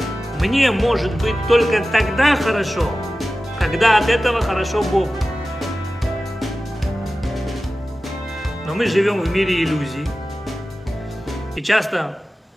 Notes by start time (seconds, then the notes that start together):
Already playing: G2 F3 A3 B3 D4 F4 G4 A4
0.00 A1 A3 F4 G4, snare
0.04 B4
0.23 G3 B3 D4 G4, closed hi-hat
0.32 snare
0.38 G1 A3 F4 G4 A#4, kick, closed hi-hat
0.45 B4
0.63 closed hi-hat
0.78 B1 A3 F4 G4 C#5, kick, snare
0.84 D5
1.03 mid tom
1.11 floor tom
1.19 C2 C3 E3 G3 B3 C4 E4 F4 G4 A#4, kick, closed hi-hat
1.25 G4 B4
1.43 closed hi-hat
1.60 E2 G3 C4 D#4 B4, snare, closed hi-hat
1.66 E4
1.83 A3 E4 A4, closed hi-hat
1.92 snare
1.99 D2 G3 C4 E4 A#4, kick, closed hi-hat
2.05 B4
2.24 closed hi-hat
2.40 E1 G3 C4 E4 D5, snare, closed hi-hat
2.63 A3 A4, closed hi-hat
2.80 F1 F3 G3 A3 C4 E4 F4 G4 G#4, kick, closed hi-hat
2.87 A4
3.03 closed hi-hat
3.20 G1 G3 E4 F4 B4, snare, closed hi-hat
3.27 C5
3.44 C4 C5, closed hi-hat
3.53 snare
3.60 A1 G3 B3 E4 F4 G4 B4, kick, closed hi-hat
3.84 snare, closed hi-hat
4.00 C#2 G3 A3 C4 E4 F4 G4 A4, snare, closed hi-hat
4.06 A4
4.24 closed hi-hat
4.41 D2 D3 E3 F#3 A3 C4 D4 E4 F#4 D5, kick, closed hi-hat
4.64 closed hi-hat
4.81 C2 C4 E4 F#4 D5, snare, closed hi-hat
5.04 A3 A4, closed hi-hat
5.13 G3 G4, snare
5.20 D2 F#3 A3 C4 E4 F#4 E5, kick, closed hi-hat
5.44 E3 A3 C4 E4, snare, closed hi-hat
5.61 F#1 C4 E4 F#4 C5, snare, closed hi-hat
5.84 closed hi-hat
6.02 G1 G2 D3 E3 G3 C4 E4 G4 D#5, kick, closed hi-hat
6.07 E3 E5
6.26 closed hi-hat
6.41 A1 C4 E4 G4 G5, snare, closed hi-hat
6.65 D3 F3 D4, closed hi-hat
6.74 snare
6.82 G1 G2 D3 G3 C4 F4 G4 D5, kick, closed hi-hat
7.05 D2, snare, closed hi-hat
7.23 B1 C4 F4 G4 C#5, kick, snare
7.30 D5
7.35 snare
7.47 snare
7.55 snare
7.63 C2 C3 D3 A3 C4 E4 A4 D5, kick, closed hi-hat
7.87 closed hi-hat
8.03 D2 C4 E4 A4 C5 D5, snare, closed hi-hat
8.28 closed hi-hat
8.37 snare
8.45 E2 C4 E4 A4 D5, kick, closed hi-hat
8.68 snare, closed hi-hat
8.84 A2 A3 C4 D4 D#4 E4 A4 B4, snare, closed hi-hat
8.90 E4
9.09 closed hi-hat
9.25 A1 A2 C3 D3 C4 G4 B4 C#5, kick, closed hi-hat
9.31 D5
9.49 closed hi-hat
9.65 E2 C4 G4 B4 E5, snare, closed hi-hat
9.89 closed hi-hat
10.04 D2 G3 B3 C4 G4 B4 E5, kick, closed hi-hat
10.29 snare, closed hi-hat
10.46 G#1 C4 G4 B4 E5, snare, closed hi-hat
10.70 closed hi-hat
10.86 A1 A2 F3 A3 E4 F4 G4 D5, kick, closed hi-hat
10.91 E5
11.11 closed hi-hat
11.26 C2 A3 F4 G4 B4, snare, closed hi-hat
11.51 closed hi-hat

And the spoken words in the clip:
Мне может быть только тогда хорошо, когда от этого хорошо Богу. Но мы живем в мире иллюзий. И часто